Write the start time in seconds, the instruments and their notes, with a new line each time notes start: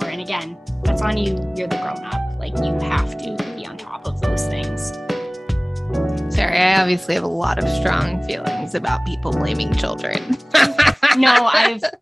Already playing: upright piano B2 E3 A3 D4 F#4, felt piano D5
0.00 snare, shaker
0.26 shaker
0.41 closed hi-hat, shaker
0.67 fingered electric bass B1, shaker
0.83 fingered electric bass C2, upright piano B2 E3, kick, shaker
0.87 upright piano A3 D4, felt piano E5
0.91 upright piano F#3
1.12 shaker
1.26 closed hi-hat, shaker
1.56 shaker
1.71 felt piano F#5, snare, shaker
1.96 shaker
2.12 fingered electric bass B1, felt piano G5, closed hi-hat, shaker
2.53 fingered electric bass D2, upright piano B2 E3, felt piano E5, shaker
2.57 upright piano A3 D4
2.61 upright piano F#4
2.80 shaker
2.96 kick, closed hi-hat, shaker
3.22 shaker
3.38 snare, shaker
3.64 shaker
3.79 closed hi-hat, shaker
4.04 fingered electric bass F#1, shaker
4.21 fingered electric bass G1, upright piano B2 E3, felt piano D5, kick, shaker
4.25 upright piano A3 D4
4.30 upright piano F#4
4.50 shaker
4.63 closed hi-hat, shaker
4.93 shaker
5.09 felt piano B4, snare, shaker
5.34 shaker
5.49 fingered electric bass F#1, kick, closed hi-hat, shaker
5.76 shaker
5.89 fingered electric bass D2, upright piano B2 E3
5.93 upright piano A3 D4, felt piano C#5, shaker
5.98 upright piano E4
6.04 upright piano F#4
6.17 shaker
6.34 kick, closed hi-hat, shaker
6.60 shaker
6.76 snare, shaker
7.01 shaker
7.17 closed hi-hat, shaker
7.41 fingered electric bass B1, shaker
7.57 fingered electric bass C2, upright piano B2 E3 A3, shaker
7.62 upright piano D4 F#4, felt piano E5
7.87 shaker
8.01 closed hi-hat, shaker
8.30 shaker
8.45 felt piano F#5, snare, shaker
8.71 shaker
8.87 fingered electric bass B1, felt piano A5, closed hi-hat, shaker
9.28 fingered electric bass D2, upright piano B2 E3, shaker
9.32 upright piano A3 D4
9.36 upright piano F#4
9.55 shaker
9.72 kick, closed hi-hat, shaker
9.98 shaker
10.14 snare, shaker
10.39 shaker
10.54 felt piano E5, closed hi-hat, shaker
10.80 fingered electric bass F#1, shaker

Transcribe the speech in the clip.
her. And again, that's on you. You're the grown up. Like you have to mm-hmm. be on top of those things. Sorry, I obviously have a lot of strong feelings about people blaming children. no, I've